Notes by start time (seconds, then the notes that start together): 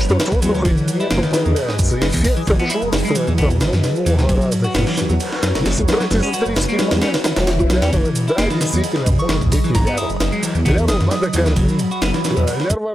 Already playing: F#3 F#4 B4 C#5
0.09 F#2, shaker
0.20 snare, ride, shaker
0.32 kick, shaker
0.42 E2 F#3, ride, shaker
0.55 C#2 F#3, shaker
0.65 F#1 E3 G#4 D#5, kick, ride, shaker
0.77 shaker
0.88 ride, shaker
1.00 E4, shaker
1.11 F#1 A#3, snare, ride, shaker
1.23 D#3, snare, shaker
1.33 D#3, snare, ride, shaker
1.46 E2 E3, shaker
1.56 ride, shaker
1.69 snare
1.79 F#2, kick, ride, shaker
1.91 F#1, shaker
2.01 F#1, snare, ride, shaker
2.14 E2, kick, shaker
2.24 kick, open hi-hat, shaker
2.37 E3, shaker
2.47 F#1 E3, kick, ride, shaker
2.59 B3, ride, shaker
2.70 E4, ride, shaker
2.82 F#1, shaker
2.92 F#1, snare, ride, shaker
3.05 G#3, shaker
3.15 E3, ride, shaker
3.27 E2 E3, shaker
3.38 B3, kick, ride, shaker
3.50 ride, shaker
3.61 F#1, snare, ride, shaker
3.73 F#2, snare, shaker
3.83 snare, ride, shaker
3.96 shaker
4.06 E2 E3, ride, shaker
4.19 C#2 E3, snare, shaker
4.28 F#1 F#3 F#4 B4 C#5, kick, ride, shaker
4.41 shaker
4.52 ride, shaker
4.64 F#4, shaker
4.74 F#1 B3, snare, ride, shaker
4.87 E3, snare, shaker
4.97 E3, snare, ride, shaker
5.09 E2 F#3, shaker
5.20 ride, shaker
5.33 snare
5.43 F#2, snare, ride, shaker
5.55 F#1, snare, ride, shaker
5.65 F#1, snare, ride, shaker
5.77 E2, kick, shaker
5.88 snare, ride, shaker
6.00 F#3, snare, shaker
6.11 F#1 F#3, snare, ride, shaker
6.23 C#4, shaker
6.33 F#4, ride, shaker
6.45 F#1, shaker
6.56 F#1, snare, ride, shaker
6.68 A#3, shaker
6.79 F#3, snare, ride, shaker
6.91 E2 F#3, snare, ride, shaker
7.01 C#4, snare, ride, swell, shaker
7.14 snare, ride, shaker
7.24 snare, ride, shaker
7.36 E1, snare, ride, shaker
7.47 snare, ride, shaker
7.59 kick, shaker
7.70 B1 F#3, snare, ride, shaker
7.82 E2 C#4, snare, ride, shaker
7.92 F#1 E3 F#3 G#4 D#5 B5, kick, ride, shaker
8.05 shaker
8.15 ride, shaker
8.28 E4, shaker
8.38 F#1 A#3, snare, ride, shaker
8.50 D#3, snare, shaker
8.61 D#3, snare, ride, shaker
8.73 E2 E3, shaker
8.84 ride, shaker
8.96 snare
9.06 F#2, kick, ride, shaker
9.19 F#1 C#6, shaker
9.29 F#1 C#6, snare, ride, shaker
9.41 E2, kick, shaker
9.52 kick, open hi-hat, shaker
9.64 E3, shaker
9.75 F#1 E3 A#5, kick, ride, shaker
9.87 B3 A#5, ride, shaker
9.97 E4 D#6, ride, shaker
10.10 F#1, shaker
10.20 F#1, snare, ride, shaker
10.32 G#3, shaker
10.43 E3, ride, shaker
10.55 E2 E3, shaker
10.65 B3, kick, ride, shaker
10.78 ride, shaker
10.88 F#1 D#6, snare, ride, shaker
11.00 F#2, snare, shaker
11.11 snare, ride, shaker
11.23 shaker
11.33 E2 E3, ride, shaker
11.46 C#2 E3, snare, shaker
11.56 F#1 F#3 F#4 C#5, kick, ride, shaker
11.68 shaker
11.79 ride, shaker
11.91 F#4, shaker
12.02 F#1 B3, snare, ride, shaker
12.14 E3, snare, shaker
12.24 E3, snare, ride, shaker
12.37 E2 F#3, shaker
12.47 ride, shaker
12.60 snare
12.70 F#2, kick, ride, shaker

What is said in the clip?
что от воздуха не поправляется. Эффект обжорства это ну, много разных вещей. Если брать эзотерический момент по поводу лярвы, да, действительно, может быть и лярва. Лярву надо кормить, лярва